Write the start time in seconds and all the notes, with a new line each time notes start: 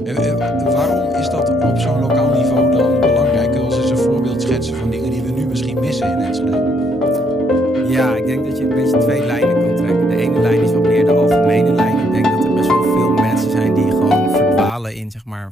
Already playing: A#1 A3 D4 A#4
0.00 A#2
0.17 A#1 D5
0.35 A#3
0.41 F5
0.52 F2
0.66 C4 D5
0.78 D#5
0.83 A#3
0.89 F5
0.99 C4
1.14 F2 F5
1.25 D#5
1.31 A#3
1.38 D5
1.47 F2
1.61 A#1 F5
1.80 A#3
1.85 D#5
1.95 F2
2.10 C4 D5
2.26 A#3
2.33 D#5
2.42 C4
2.57 F2 D5
2.73 A#3
2.79 C5
2.88 F2
3.03 D#2 D5
3.19 A#3
3.33 A#2
3.49 C4
3.66 A#3
3.72 C5
3.83 C4
3.98 A#2 A#4
4.16 A#3
4.33 A#2
4.48 D#2 G4
4.68 A#3
4.84 A#2
5.02 C4
5.20 A#3
5.36 C4
5.51 A#2
5.69 A#3
5.77 C5
5.86 A#2
6.02 F2 F5
6.17 C4 D#4
6.29 A3
6.42 C4 D#4
6.53 C3 D#5
6.66 C4 D#4
6.79 A3
6.91 C4 D#4
7.01 C3 D5
7.14 C4 D#4
7.26 A3
7.39 C4 D#4
7.49 F2 C5
7.64 C4 D#4
7.76 C3
7.88 C4 D#4
7.98 A3 C5
8.11 C4 D#4
8.24 C3
8.37 C4 D#4
8.49 A3
8.61 C4 D#4
8.71 C3 A4
8.83 C4 D#4
8.94 A#2 D5
9.07 A3 D4
9.19 A3
9.31 A3 D4
9.42 F3 C5
9.55 A3 D4
9.66 A3
9.79 A3 D4
9.89 F3 A#4
10.02 A3 D4
10.14 A3
10.25 A3 D4
10.36 A#2 A4
10.50 A3 D4
10.62 F3
10.74 A3 D4
10.84 A3 A4
10.97 A3 D4
11.09 F3 D5
11.21 A3 D4
11.31 A3 F5
11.45 A3 D4
11.57 F3
11.68 A3 D4
11.78 A2 A5
11.92 C4 D4
12.03 F#3
12.15 C4 D4
12.24 A3 A5
12.39 C4 D4
12.49 F#3
12.60 C4 D4
12.70 A3 C6
12.84 C4 D4
12.95 F#3
13.08 C4 D4
13.18 A2 A5
13.32 C4 D4
13.43 A3
13.54 C4 D4
13.65 F#3
13.77 C4 D4
13.89 A3
14.01 C4 D4
14.11 F#3 F#5
14.25 C4 D4
14.34 A3 D5
14.47 C4 D4
14.58 G2 G5